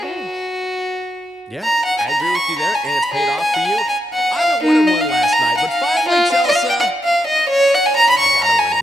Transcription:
violin
0.03 F#4
1.63 A#5
1.85 F#5
1.98 G#5
2.09 A#5
2.22 B5
2.35 C#6
2.59 A#5
2.75 G#5
2.87 A#5
3.03 B5
3.14 G#4
3.40 G#5
3.54 F#5
3.65 G#5
3.78 A#5
3.89 G#5
4.13 F#5
4.38 F5
4.64 D#4
4.88 D#5
5.01 F5
5.10 F#5
5.23 G#5
5.33 A#5
5.58 F#5
5.70 F5
5.84 F#5
5.97 G#5
6.09 F4
6.32 F5
6.47 D#5
6.56 F5
6.69 G5
6.80 F#5
7.04 F5
7.27 D#5
7.50 C#5
7.75 F#5
7.86 G#5
7.97 A#5
8.10 B5
8.20 C#6
8.44 A#5
8.59 G#5
8.72 A#5

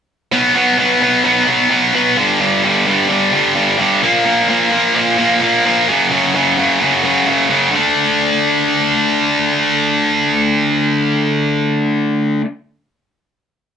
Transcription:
distorted electric guitar
0.32 B2 F#3 B3
0.55 B2 F#3 B3
0.78 B2 F#3 B3
1.02 B2 F#3 B3
1.25 B2 F#3 B3
1.47 B2 F#3 B3
1.70 B2 F#3 B3
1.94 B2 F#3 B3
2.17 G2 D3 G3
2.40 G2 D3 G3
2.63 G2 D3 G3
2.86 G2 D3 G3
3.09 G2 D3 G3
3.32 G2 D3 G3
3.55 G2 D3 G3
3.78 G2 D3 G3
4.03 A#2 F3 A#3
4.25 A#2 F3 A#3
4.49 A#2 F3 A#3
4.71 A#2 F3 A#3
4.94 A#2 F3 A#3
5.18 A#2 F3 A#3
5.42 A#2 F3 A#3
5.65 A#2 F3 A#3
5.88 F#2 C#3 F#3
6.11 F#2 C#3 F#3
6.34 F#2 C#3 F#3
6.58 F#2 C#3 F#3
6.80 F#2 C#3 F#3
7.04 F#2 C#3 F#3
7.27 F#2 C#3 F#3
7.50 F#2 C#3 F#3
7.72 D3 A3
7.76 D4

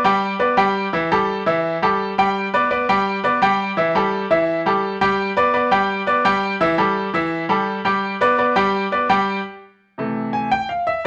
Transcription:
grand piano
0.04 G3 G4 G5
0.39 B3 B4 D5
0.57 G3 G4 G5
0.93 E3 E4 E5
1.11 G3 G4 A4
1.46 E3 E4 E5
1.82 G3 G4 A4
2.18 G3 G4 G5
2.54 B3 B4 D5
2.70 B3 B4 D5
2.89 G3 G4 G5
3.24 B3 B4 D5
3.42 G3 G4 G5
3.77 E3 E4 E5
3.95 G3 G4 A4
4.30 E3 E4 E5
4.66 G3 G4 A4
5.01 G3 G4 G5
5.37 B3 B4 D5
5.54 B3 B4 D5
5.71 G3 G4 G5
6.07 B3 B4 D5
6.25 G3 G4 G5
6.61 E3 E4 E5
6.78 G3 G4 A4
7.14 E3 E4 E5
7.49 G3 G4 A4
7.85 G3 G4 G5
8.21 B3 B4 D5
8.38 B3 B4 D5
8.56 G3 G4 G5
8.92 B3 B4 D5
9.09 G3 G4 G5
9.98 C3 E3 A3
10.33 G#5
10.52 G5
10.69 F5
10.87 E5

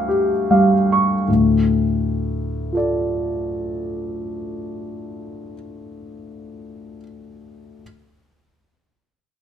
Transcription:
grand piano
Already playing: D2 G4 F5 G5 C#6
0.09 G4
0.51 G3 F5
0.92 C#6
1.28 D2 A2
2.73 F4 A4
2.77 D5

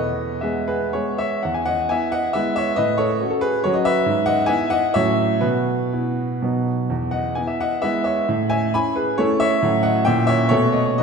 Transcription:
grand piano
Already playing: E2 B4 D#5
0.41 G#3 B3 G#4 B4 E5
0.68 G#4 B4
0.93 G#3 B3 G#4 C#5
1.18 C#5 E5
1.43 E2 F#5
1.54 G#5
1.66 D#5 F#5
1.89 B3 E4 E5 G#5
2.12 D#5 F#5
2.33 G#3 B3 E4 B4 E5
2.56 C#5 E5
2.76 A2 B4 D#5
2.98 A4 C#5
3.21 C#4 F#4
3.30 A4
3.41 G#4 B4
3.64 F#3 C#4 F#4 C#5
3.73 D#5
3.85 B4 E5
4.06 G#2
4.26 D#5 F#5
4.46 B3 E4 E5 G#5
4.70 D#5 F#5
4.94 A2 F#3 C#4 F#4 C#5 E5
5.41 B2 F#4 B4
5.93 B3 E4
6.42 B2 F#3 B3 D#4
6.90 E2
7.11 D#5 F#5
7.35 B3 E4 G#5
7.47 E5
7.61 D#5 F#5
7.82 G#3 B3 E4 B4 E5
8.04 C#5 E5
8.29 A2
8.50 E5 G#5
8.74 C#4 E4 G#5 B5
8.96 G#4 B4
9.18 A3 C#4 E4 A4 C#5
9.40 C#5 E5
9.62 A2 F#3 C#4 F#4
9.83 D#5 F#5
10.05 A#2 A#3 C#4 E4 E5 G5
10.27 C#5 E5
10.49 B2 A3 B3 F#4 A4 C#5
10.73 D#5
10.86 C#5
10.98 B4 D#5

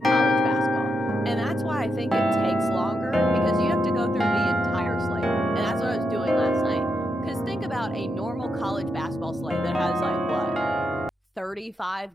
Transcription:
church bells
0.05 C4 A#4 G5
1.09 G#3
2.11 G3 E5
3.13 F3 G#4 C5
4.19 G#3 F5
5.23 A#3 G4 C#5
6.27 C4 G4 C5
7.35 A#3
8.42 C#4
9.50 F3 C5
9.75 D#5
10.03 C#5
10.29 D#5
10.55 F4 G#4 F5

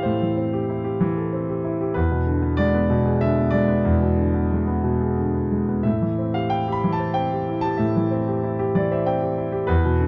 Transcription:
grand piano
Already playing: A2 E3 C4 E4 G4 A4 C5 D5 E5 F5 G5
0.03 A2 C5
0.22 E3
0.36 C4
0.53 G4
0.69 E4
0.84 G4
1.00 E3
1.17 A4
1.33 C4
1.49 G4
1.64 E4
1.81 G4
1.94 E2 B4
2.11 B2
2.27 D3
2.42 B3
2.57 G#3 D5
2.74 B3
2.90 B2
3.05 G#4
3.21 D3 E5
3.37 B3
3.50 G#3 D5
3.68 B3
3.85 E2
4.02 B2
4.17 D3
4.34 B3
4.52 G#3
4.67 B3
4.84 B2
5.01 G#4
5.18 D3
5.34 B3
5.51 G#3
5.69 B3
5.83 A2 E5
6.02 E3
6.18 C4
6.34 G4 F5
6.50 E4 G5
6.68 G4
6.72 B5
6.84 E3
6.93 A5
7.00 C5
7.14 C4 G5
7.32 G4
7.48 E4
7.61 G4 A5
7.78 A2 E5
7.96 E3
8.11 C4
8.28 G4
8.43 E4
8.59 G4
8.75 E3 D5
8.91 C5 E5
9.06 C4 G5
9.22 G4
9.38 E4
9.52 G4
9.67 E2 B4
9.85 B2
10.00 D3

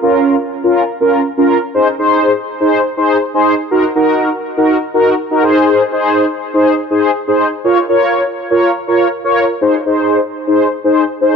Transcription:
analog polysynth
0.02 C#4 F4 A#4
0.64 C#4 F4 A#4
1.01 C#4 F4 A#4
1.37 C#4 F4 A#4
1.74 D#4 G#4 C5
1.99 D#4 G#4 C5
2.60 D#4 G#4 C5
2.97 D#4 G#4 C5
3.34 D#4 G#4 C5
3.71 D#4 F#4 A#4
3.96 D#4 F#4 A#4
4.57 D#4 F#4 A#4
4.94 D#4 F#4 A#4
5.31 D#4 F#4 A#4
5.43 D#4 G#4 C5
5.92 D#4 G#4 C5
6.54 D#4 G#4 C5
6.91 D#4 G#4 C5
7.28 D#4 G#4 C5
7.64 F4 A#4 C#5
7.89 F4 A#4 C#5
8.51 F4 A#4 C#5
8.88 F4 A#4 C#5
9.24 F4 A#4 C#5
9.61 D#4 G#4 C5
9.86 D#4 G#4 C5
10.47 D#4 G#4 C5
10.84 D#4 G#4 C5
11.21 D#4 G#4 C5

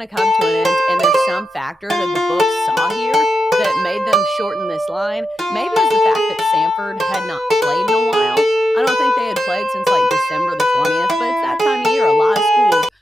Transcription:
bouzouki
0.17 A4
0.41 A4
0.65 C5
0.99 D5 E5
1.14 C5
1.90 F4
2.15 F4
2.40 A4
2.77 B4
2.90 A4
3.14 A4
3.52 B4
3.64 C5
4.13 D5
5.39 F4
5.76 A4
5.90 A4
6.15 G#4
6.39 A4
7.00 C5
7.14 B4
7.50 A4
7.62 B4
7.88 A4
8.13 G#4
8.37 A4
8.87 B4
9.36 C5
9.87 B4
10.11 C5
10.60 B4
10.85 B4
11.10 E4
11.60 G#4
11.85 A4
12.36 G#4
12.72 B4
12.83 B4

